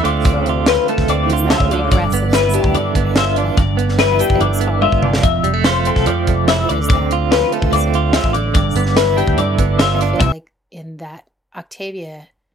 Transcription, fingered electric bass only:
0, 0, Header, 1, 2, 480
1, 0, Start_track
1, 0, Tempo, 414651
1, 302, Time_signature, 4, 2, 24, 8
1, 11949, End_track
2, 0, Start_track
2, 0, Title_t, "Fingered electric bass"
2, 0, Program_c, 0, 33
2, 45, Note_on_c, 0, 38, 89
2, 887, Note_off_c, 0, 38, 0
2, 1135, Note_on_c, 0, 38, 73
2, 1236, Note_off_c, 0, 38, 0
2, 1243, Note_on_c, 0, 38, 85
2, 1774, Note_off_c, 0, 38, 0
2, 1848, Note_on_c, 0, 38, 73
2, 2169, Note_off_c, 0, 38, 0
2, 2215, Note_on_c, 0, 31, 80
2, 2429, Note_off_c, 0, 31, 0
2, 2452, Note_on_c, 0, 31, 91
2, 2980, Note_off_c, 0, 31, 0
2, 3053, Note_on_c, 0, 38, 80
2, 3164, Note_off_c, 0, 38, 0
2, 3170, Note_on_c, 0, 43, 85
2, 3386, Note_off_c, 0, 43, 0
2, 3411, Note_on_c, 0, 31, 89
2, 4044, Note_off_c, 0, 31, 0
2, 4143, Note_on_c, 0, 31, 90
2, 4875, Note_off_c, 0, 31, 0
2, 4977, Note_on_c, 0, 31, 74
2, 5087, Note_off_c, 0, 31, 0
2, 5094, Note_on_c, 0, 31, 87
2, 5623, Note_off_c, 0, 31, 0
2, 5698, Note_on_c, 0, 31, 73
2, 6017, Note_off_c, 0, 31, 0
2, 6056, Note_on_c, 0, 29, 81
2, 6271, Note_off_c, 0, 29, 0
2, 6292, Note_on_c, 0, 29, 82
2, 6822, Note_off_c, 0, 29, 0
2, 6903, Note_on_c, 0, 36, 72
2, 7012, Note_off_c, 0, 36, 0
2, 7029, Note_on_c, 0, 41, 85
2, 7239, Note_off_c, 0, 41, 0
2, 7256, Note_on_c, 0, 29, 83
2, 7680, Note_off_c, 0, 29, 0
2, 7754, Note_on_c, 0, 38, 86
2, 8587, Note_off_c, 0, 38, 0
2, 8822, Note_on_c, 0, 38, 78
2, 8927, Note_off_c, 0, 38, 0
2, 8934, Note_on_c, 0, 38, 92
2, 9462, Note_off_c, 0, 38, 0
2, 9533, Note_on_c, 0, 33, 75
2, 9852, Note_off_c, 0, 33, 0
2, 9900, Note_on_c, 0, 31, 81
2, 10112, Note_off_c, 0, 31, 0
2, 10132, Note_on_c, 0, 31, 103
2, 10658, Note_off_c, 0, 31, 0
2, 10736, Note_on_c, 0, 38, 84
2, 10845, Note_off_c, 0, 38, 0
2, 10862, Note_on_c, 0, 43, 87
2, 11071, Note_off_c, 0, 43, 0
2, 11093, Note_on_c, 0, 31, 94
2, 11719, Note_off_c, 0, 31, 0
2, 11809, Note_on_c, 0, 36, 102
2, 11949, Note_off_c, 0, 36, 0
2, 11949, End_track
0, 0, End_of_file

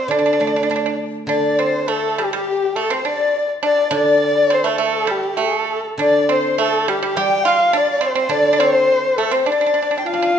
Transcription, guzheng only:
0, 0, Header, 1, 2, 480
1, 0, Start_track
1, 0, Tempo, 593472
1, 80, Time_signature, 2, 2, 24, 8
1, 2002, Tempo, 585938
1, 5842, Tempo, 571973
1, 7282, Tempo, 594648
1, 8495, End_track
2, 0, Start_track
2, 0, Title_t, "Guzheng"
2, 0, Program_c, 0, 107
2, 66, Note_on_c, 0, 50, 53
2, 323, Note_on_c, 0, 57, 38
2, 562, Note_on_c, 0, 62, 40
2, 1016, Note_off_c, 0, 50, 0
2, 1026, Note_on_c, 0, 50, 54
2, 1288, Note_off_c, 0, 57, 0
2, 1529, Note_off_c, 0, 62, 0
2, 2471, Note_off_c, 0, 50, 0
2, 3174, Note_on_c, 0, 50, 59
2, 4624, Note_off_c, 0, 50, 0
2, 4869, Note_on_c, 0, 50, 50
2, 5844, Note_on_c, 0, 55, 57
2, 6316, Note_off_c, 0, 50, 0
2, 6787, Note_on_c, 0, 50, 55
2, 7283, Note_off_c, 0, 55, 0
2, 8235, Note_off_c, 0, 50, 0
2, 8495, End_track
0, 0, End_of_file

